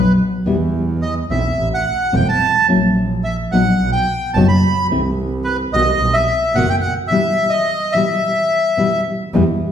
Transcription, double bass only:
0.00 0.14 B1 medium
0.47 1.26 E2 medium
1.30 1.53 B1 medium
1.58 1.81 A1 medium
2.14 2.37 E1 medium
2.69 3.48 A#1 medium
3.51 3.75 A#1 medium
3.80 4.03 B1 medium
4.35 4.58 F#1 medium
4.90 5.69 C2 medium
5.73 5.96 C2 medium
6.00 6.23 B1 medium
6.55 6.78 F#1 medium
9.34 9.57 E2 medium

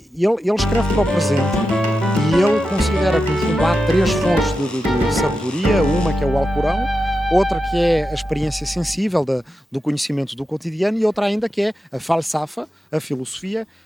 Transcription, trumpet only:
0.60 0.74 G4 medium
0.75 1.08 A#4 medium
1.07 1.54 C5 loud
1.55 1.62 D5 medium
1.70 1.99 C#5 medium
2.00 2.17 B4 medium
2.16 2.31 A4 medium
2.32 2.39 B4 medium
2.47 2.66 C#5 medium
2.64 2.78 A4 medium
2.79 3.01 A4 medium
3.11 3.18 F#4 medium
3.27 3.60 A4 medium
3.58 4.06 C5 loud
4.08 4.25 D5 medium
4.23 4.38 C5 medium
4.39 4.46 A#4 loud
4.86 4.93 A#4 medium
5.03 5.10 A#4 medium
5.18 5.25 A#4 medium
5.66 8.91 G5 loud

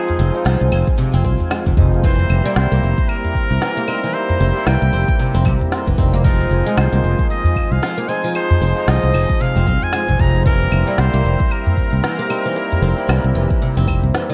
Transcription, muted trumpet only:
0.00 0.46 G#4 medium
2.04 2.53 C5 medium
2.57 3.10 C5 loud
3.09 4.15 A#4 loud
4.14 4.68 C5 loud
4.66 5.46 G5 loud
6.25 6.79 A#4 medium
6.78 7.29 C5 medium
7.30 7.73 D#5 loud
7.72 8.10 F5 loud
8.09 8.35 G#5 medium
8.35 8.90 C5 loud
8.89 9.43 D#5 loud
9.41 9.85 F5 loud
9.83 10.22 G#5 loud
10.20 10.45 A#5 loud
10.46 11.01 A#4 loud
10.99 11.53 C5 loud
11.52 14.14 A#4 loud

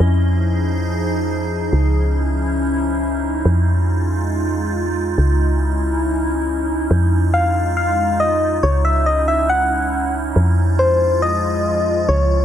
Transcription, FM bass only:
0.00 1.71 F2 medium
1.73 3.43 C#2 medium
3.45 5.16 F2 medium
5.18 6.89 C#2 medium
6.91 8.61 F2 medium
8.63 10.34 C#2 medium
10.36 12.07 F2 medium
12.09 12.44 C#2 medium

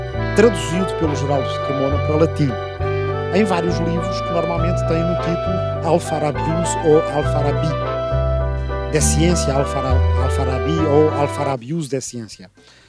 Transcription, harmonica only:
0.18 0.74 E4 medium
0.78 1.04 A4 medium
1.07 1.15 E4 soft
1.07 1.14 G4 soft
1.07 1.37 B4 medium
1.36 1.91 D5 medium
1.95 2.22 D5 medium
2.85 3.11 G4 medium
3.13 3.73 A4 medium
3.71 4.02 B4 medium
4.01 4.62 D5 medium
4.61 5.17 E5 medium
5.19 5.28 A4 medium
5.19 5.26 C5 medium
5.19 5.76 E5 medium
6.08 6.20 G5 medium
6.38 6.53 A5 medium
6.51 6.66 E5 medium
6.65 6.82 A5 medium
6.80 6.94 G5 medium
6.95 7.12 D5 medium
7.10 7.28 G5 medium
7.26 7.43 E5 medium
7.41 7.58 A4 medium
7.57 7.69 E5 medium
7.70 7.83 D5 medium
7.85 7.92 A4 medium
7.85 7.94 C5 medium
7.85 8.41 E5 medium
9.03 9.35 G5 medium
9.33 9.64 E5 medium
9.63 9.93 D5 medium
9.92 10.23 B4 medium
10.22 10.49 A4 medium
10.51 10.82 G4 medium
10.80 11.08 E4 medium
11.10 11.53 E4 medium

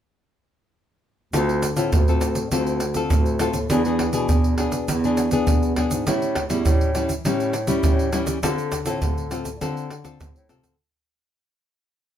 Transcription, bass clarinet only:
1.33 1.71 D2 loud
1.76 1.90 A2 medium
1.93 2.43 D2 medium
2.51 3.02 D2 medium
3.11 3.49 D2 medium
3.54 3.67 D#2 medium
3.70 4.08 E2 loud
4.13 4.26 B2 medium
4.29 4.80 E2 medium
4.88 5.39 E2 medium
5.47 5.85 E2 medium
5.90 6.04 G#2 medium
6.07 6.44 A2 medium
6.50 6.63 E2 medium
6.66 7.16 A2 medium
7.26 7.75 A2 medium
7.84 8.22 A2 medium
8.43 8.80 D3 loud
8.86 8.99 A2 medium
9.02 9.52 D3 medium
9.61 10.11 D3 loud
10.20 10.33 D3 medium
10.36 10.49 A2 medium
10.50 10.63 C3 medium
10.64 10.77 D3 medium

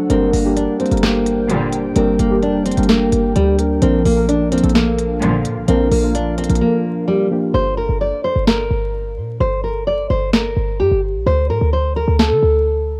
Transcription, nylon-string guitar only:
0.10 0.29 C4 loud
0.33 0.53 A#3 medium
0.56 0.76 D4 medium
0.80 0.99 C4 medium
1.03 1.92 A#3 medium
1.96 2.15 C4 loud
2.19 2.39 A#3 medium
2.43 2.62 D4 medium
2.66 2.85 C4 medium
2.89 3.33 A#3 medium
3.36 3.55 G3 medium
3.82 4.02 C4 loud
4.05 4.25 A#3 medium
4.29 4.48 D4 medium
4.52 4.71 C4 medium
4.75 5.64 A#3 medium
5.68 5.87 C4 loud
5.91 6.11 A#3 medium
6.15 6.34 D4 medium
6.38 6.57 C4 medium
6.61 7.05 A#3 medium
7.08 7.27 G3 medium
7.54 7.74 C5 loud
7.77 7.97 A#4 medium
8.01 8.20 D5 medium
8.24 8.43 C5 medium
8.47 9.36 A#4 medium
9.40 9.60 C5 loud
9.64 9.83 A#4 medium
9.87 10.06 D5 medium
10.10 10.29 C5 medium
10.33 10.77 A#4 medium
10.80 10.99 G4 medium
11.26 11.46 C5 loud
11.50 11.69 A#4 medium
11.73 11.92 C5 medium
11.96 12.15 A#4 medium
12.19 13.00 A4 medium

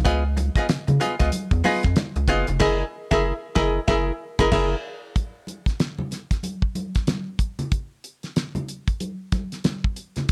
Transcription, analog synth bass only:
0.06 0.50 C#2 loud
0.69 0.77 C#3 medium
0.88 0.99 C#3 medium
1.20 1.31 C#2 medium
1.51 1.63 E2 loud
1.85 1.95 F2 medium
2.16 2.27 C#2 medium
2.28 2.45 F#1 medium
2.48 2.59 F1 loud
2.60 2.83 F#1 loud
3.12 3.32 F#1 loud
3.56 3.79 F#1 loud
3.88 4.11 F#1 loud
4.39 4.50 F#1 medium
4.52 4.75 F#1 loud

